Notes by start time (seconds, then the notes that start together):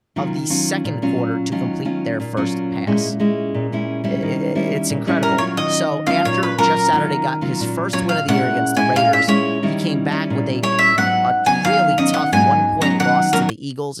0.16 D#3 F#3 C#4 F4
0.50 F#3 C#4 F4
0.84 A#2
1.02 F#3 C#4 F4
1.52 D#3 F#3 C#4 F4
1.85 F#3 C#4 F4
2.20 A#2
2.37 F#3 C#4 F4
2.87 A#2 G#3 C#4 E4
3.20 G#3 C#4 E4
3.54 A#2
3.72 G#3 C#4 E4
4.04 G3 C#4 E4
4.22 D#3
4.55 G3 C#4 E4
4.90 A#2
5.07 G3 C#4 E4
5.23 A#4
5.38 F#3 C#4 F4 C#5
5.57 D#3 D#5
6.07 F#3 C#4 F4 F5
6.25 A#2 C#5
6.43 B4
6.58 F#3 C#4 F4 A#4
6.92 D#3 F#3 C#4 F4
7.41 F#3 C#4 F4
7.60 A#2
7.93 F#3 C#4 F4 C#5
8.09 F5
8.28 A#2 G#3 C#4 E4 F#5
8.76 G#3 C#4 E4 G#5
8.95 A#2 F5
9.13 E5
9.28 G#3 C#4 E4 C#5
9.63 D#3 G3 C#4 E4
10.11 G3 C#4 E4
10.30 A#2
10.62 G3 C#4 E4 C#5
10.79 E5
10.97 G#2 F#3 B3 C#4 F#5
11.46 F#3 B3 C#4 G#5
11.65 D#3 F5
11.98 F#3 B3 C#4 D#5
12.14 F#5
12.32 G#2 F#3 B3 C#4 G#5
12.81 F#3 B3 C#4 A#5
13.00 D#3 F#5
13.33 F#3 B3 C#4 A#4